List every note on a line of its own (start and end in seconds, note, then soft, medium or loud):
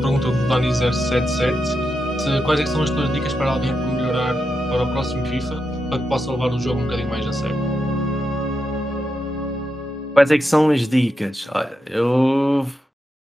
0.00 6.59 C#2 medium
0.00 6.64 D#3 medium
0.00 6.64 F#3 medium
0.00 6.64 B3 medium
0.00 1.16 F4 medium
0.00 6.65 F#4 medium
0.00 0.11 B4 medium
0.00 0.17 B4 medium
0.00 6.64 D#5 medium
0.00 6.65 F#6 medium
0.16 0.62 C#5 medium
0.63 2.67 D#5 loud
1.47 4.63 F#4 medium
2.65 3.67 C#5 medium
3.65 5.65 D#5 medium
4.10 7.11 A#4 medium
6.64 9.60 C#2 medium
6.64 10.30 F3 medium
6.64 10.31 G#4 soft
6.64 10.29 C#5 medium
6.80 10.45 G#3 medium
6.95 10.60 C#4 medium
7.11 10.76 G#4 medium
7.28 10.94 C#5 medium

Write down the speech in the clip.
pergunta do Dani077. Se, quais é são as tuas dicas para alguém para melhorar para o próximo FIFA para que possa levar o jogo um bocadinho mais a sério? Quais é que são as dicas? Olha, eu